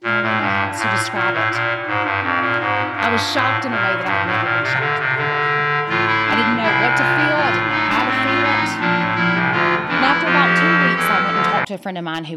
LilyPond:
\new Staff \with { instrumentName = "Pipe organ" } { \clef bass \time 4/4 \key f \mixolydian \tempo 4 = 82 << { bes,16 a,16 g,8 a,8 bes,16 a,16 bes,8 aes,16 g,16 f,16 bes,16 aes,8 | g,8 a,8 bes,8 g,16 a,16 bes,16 c16 d16 c16 d4 | f'16 e'16 d'8 e'8 f'16 e'16 f'8 ees'16 d'16 c'16 f'16 ees'8 | d'8 e'8 f'8 d'16 e'16 f'16 g'16 a'16 g'16 a'4 | } \\ { r1 | r1 | <a,, a,>4 <c, c>4 <a,, a,>2 | <bes,, bes,>16 <a,, a,>16 <bes,, bes,>16 <c, c>16 <d, d>8 <e, e>8 <f, f>4 <e, e>8 <d, d>16 <c, c>16 | } >> }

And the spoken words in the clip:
I don't really know how else to describe it. I was shocked in a way that I had never been shocked before. I didn't know what to feel, I didn't know how to feel it. And after about two weeks, I went and talked to a friend of mine who